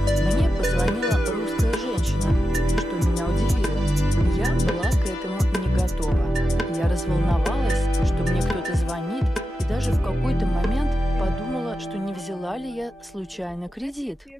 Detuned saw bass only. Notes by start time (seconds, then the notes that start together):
Already playing: G1
0.40 E1
2.07 G1
2.31 E1
3.25 G1
4.21 E1
5.65 B1
5.88 D1
6.12 E1
7.07 G1
8.03 E1
9.69 G1
9.92 E1